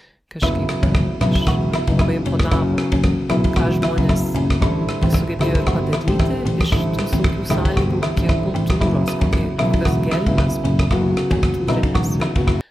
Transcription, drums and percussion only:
0.42 kick, cross-stick, ride
0.69 cross-stick, ride
0.83 kick, ride, high conga
0.94 kick, cross-stick, ride, high conga
1.21 cross-stick, ride, low conga
1.35 kick, ride
1.47 kick, cross-stick, ride, low conga
1.73 cross-stick, ride, high conga
1.87 kick, ride
1.99 kick, cross-stick, ride
2.25 ride, low conga
2.39 kick, cross-stick, ride
2.51 kick, cross-stick, ride
2.78 cross-stick, ride
2.92 kick, ride, high conga
3.03 kick, cross-stick, ride, high conga
3.29 cross-stick, ride, low conga
3.44 kick, ride
3.56 kick, cross-stick, ride, low conga
3.82 cross-stick, ride, high conga
3.98 kick, ride
4.09 kick, cross-stick, ride
4.35 ride, low conga
4.50 kick, cross-stick, ride
4.62 kick, cross-stick, ride
4.88 cross-stick, ride
5.02 kick, ride, high conga
5.13 kick, cross-stick, ride, high conga
5.39 cross-stick, ride, low conga
5.55 kick, ride
5.66 kick, cross-stick, ride, low conga
5.92 cross-stick, ride, high conga
6.08 kick, ride
6.19 kick, cross-stick, ride
6.46 ride, low conga
6.61 kick, cross-stick, ride
6.72 kick, cross-stick, ride
6.98 cross-stick, ride, low conga
7.12 kick, ride, high conga
7.24 kick, cross-stick, ride, high conga
7.50 cross-stick, ride, high conga, low conga
7.65 kick, ride
7.77 kick, cross-stick, ride
7.91 high conga
8.03 cross-stick, ride, high conga
8.17 kick, ride
8.29 kick, cross-stick, ride, high conga
8.43 high conga
8.55 ride, low conga
8.70 kick, cross-stick, ride, low conga
8.81 kick, cross-stick, ride
9.07 cross-stick, ride
9.21 kick, ride, high conga
9.32 kick, cross-stick, ride, high conga
9.59 cross-stick, ride
9.73 kick, ride
9.85 kick, cross-stick, ride, low conga
10.11 cross-stick, ride, high conga
10.26 kick, ride
10.38 kick, cross-stick, ride
10.65 ride, low conga
10.79 kick, cross-stick, ride
10.91 kick, cross-stick, ride
11.17 cross-stick, ride
11.31 kick, ride, high conga
11.43 kick, cross-stick, ride, high conga
11.68 cross-stick, ride, low conga
11.83 kick, ride
11.95 kick, cross-stick, ride, low conga
12.20 cross-stick, ride, high conga
12.35 kick, ride
12.47 kick, cross-stick, ride

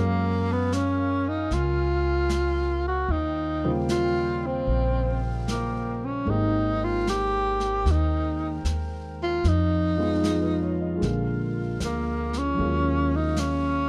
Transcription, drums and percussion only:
0.72 snare, hi-hat pedal
1.51 brush sweep, snare
2.29 snare, hi-hat pedal
3.09 brush sweep
3.89 snare, hi-hat pedal
4.67 brush sweep
5.48 snare, hi-hat pedal
6.28 brush sweep
7.07 snare, hi-hat pedal
7.60 snare
7.86 brush sweep, snare
8.65 snare, hi-hat pedal
9.44 brush sweep, snare
10.24 snare, hi-hat pedal
11.02 brush sweep, snare
11.80 snare, hi-hat pedal
12.33 snare
12.58 brush sweep
13.36 snare, hi-hat pedal

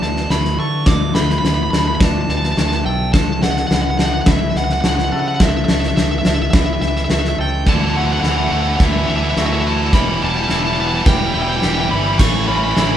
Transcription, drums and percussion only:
0.02 snare
0.16 snare
0.30 snare
0.45 snare
0.86 kick, snare
1.15 snare
1.30 snare
1.45 snare
1.73 snare
2.00 kick, snare
2.29 snare
2.44 snare
2.57 snare
2.72 snare
3.14 kick, snare
3.43 snare
3.57 snare
3.71 snare
3.99 snare
4.26 kick, snare
4.56 snare
4.70 snare
4.84 snare
4.98 snare
5.40 kick, snare
5.68 snare
5.83 snare
5.97 snare
6.25 snare
6.53 kick, snare
6.82 snare
6.96 snare
7.10 snare
7.25 snare
7.66 kick, snare
8.24 snare
8.80 kick, snare
9.37 snare
9.93 kick, snare
10.49 snare
11.06 kick, snare
11.62 snare
12.19 kick, snare, crash
12.77 snare

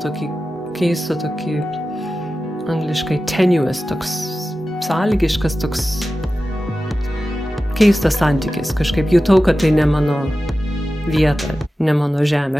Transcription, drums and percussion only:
5.12 kick
5.79 kick
6.02 snare
6.24 kick
6.91 kick
7.58 kick
7.81 snare
8.03 kick
8.14 cross-stick
8.48 cross-stick
8.70 kick
9.37 kick
9.60 snare
9.82 kick
10.49 kick
11.16 kick, cross-stick
11.39 snare
11.61 kick

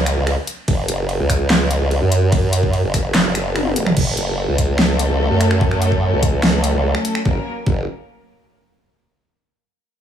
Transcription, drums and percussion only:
0.06 finger snap, closed hi-hat
0.27 finger snap, ride
0.47 closed hi-hat
0.68 kick, ride
0.88 closed hi-hat
1.09 ride
1.30 finger snap, kick, open hi-hat
1.50 snare, clap, ride
1.71 closed hi-hat
1.91 ride
2.12 closed hi-hat
2.32 kick, ride
2.53 closed hi-hat
2.63 kick
2.73 ride
2.94 finger snap, kick, open hi-hat
3.15 snare, clap, ride
3.35 finger snap, closed hi-hat
3.56 finger snap, high tom, ride
3.66 high tom
3.76 closed hi-hat
3.86 finger snap, mid tom
3.97 kick, crash
4.17 closed hi-hat
4.58 kick, closed hi-hat
4.79 snare
4.99 closed hi-hat
5.41 finger snap, closed hi-hat
5.51 finger snap
5.61 kick
5.71 finger snap
5.82 closed hi-hat
5.92 kick
6.23 kick, closed hi-hat
6.43 snare
6.64 closed hi-hat
6.95 finger snap
7.05 closed hi-hat
7.15 finger snap
7.25 kick
7.67 kick

